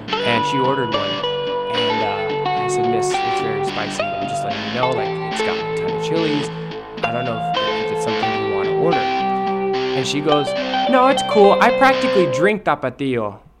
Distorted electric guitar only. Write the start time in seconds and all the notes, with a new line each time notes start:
0.08 G2 D3 G3
0.36 G2 D3
0.64 G2 D3
0.92 G2 D3 G3
1.19 G2 D3
1.47 G2 D3
1.74 G2 D3 G3
2.02 G2 D3
2.29 G2 D3
2.57 G2 D3
2.84 G2 D3
3.10 G2 D3 G3
3.39 G2 D3
3.67 G2 D3 G3
3.95 G2 D3
4.21 G2 D3
4.50 A2 E3 A3
4.78 A2 E3
5.06 A2 E3
5.32 A2 E3 A3
5.60 A2 E3
5.88 A2 E3
6.16 A2 E3 A3
6.43 A2 E3
6.71 A2 E3
6.97 A2 E3
7.25 A2 E3
7.54 A2 E3 A3
7.81 A2 E3
8.08 A2 E3 A3
8.36 A2 E3
8.64 A2 E3
8.91 C3 G3 C4
9.20 C3 G3
9.46 C3 G3
9.73 C3 G3 C4
10.02 C3 G3
10.29 C3 G3
10.56 C3 G3 C4
10.84 C3 G3
11.10 C3 G3
11.38 C3 G3
11.65 C3 G3
11.93 C3 G3 C4
12.21 C3 G3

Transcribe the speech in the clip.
and she ordered one. And uh, I said, Miss, it's very spicy. I'm just letting you know, like, it's got a ton of chilies. I don't know if, if it's something you want to order. And she goes, No, it's cool. I practically drink tapatio.